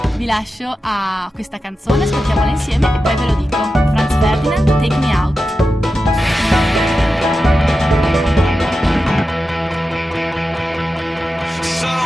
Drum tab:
CC |x---------------|x---------------|----------------|----------------|
HH |----------------|--xxx-xxx-xxx-xx|x-xxx-xxx-xxx-xx|x-xxx-xxx-xxx-xx|
SD |----------------|--r-------r---r-|--r--r----r---r-|--r-------r---r-|
T1 |----------------|----------------|----------------|----------------|
T2 |----------------|----------------|----------------|----------------|
FT |----------------|----------------|----------------|----------------|
BD |o---------------|o---o---o---o---|o---o---o---o---|o---o---o---o---|

CC |----------------|
HH |x-xxx-xxx-xx----|
SD |--r--r----r-o---|
T1 |-------------o--|
T2 |--------------o-|
FT |---------------o|
BD |o---o---o---o---|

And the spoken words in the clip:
Vi lascio a questa canzone, ascoltiamola insieme e poi ve lo dico. Franz Ferdinand, Take Me Out.